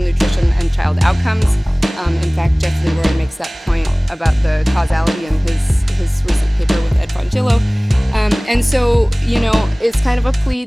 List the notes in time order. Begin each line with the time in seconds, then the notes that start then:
Already playing: F1
0.20 snare, ride
0.43 kick
0.61 ride
0.84 F2
1.01 kick, ride
1.42 G#1, kick, ride
1.65 F1
1.82 snare, ride
2.06 D#2
2.23 ride
2.45 kick
2.63 ride
2.87 snare
3.04 C2, snare, ride
3.44 ride
3.68 F1
3.85 F1, ride
4.08 ride
4.26 G#1, kick, ride
4.66 C2, snare, ride
4.90 G#1
5.07 snare, ride
5.30 F#1
5.47 ride
5.70 kick
5.88 ride
6.28 G#1, snare, ride
6.69 snare, ride
6.91 kick
7.09 ride
7.33 G#2
7.50 kick, ride
7.91 C2, kick, ride
8.14 G#1
8.31 snare, ride
8.54 F#1
8.72 ride
8.94 kick
9.12 ride
9.36 snare
9.53 G#1, snare, ride
9.93 G#1, ride
10.34 ride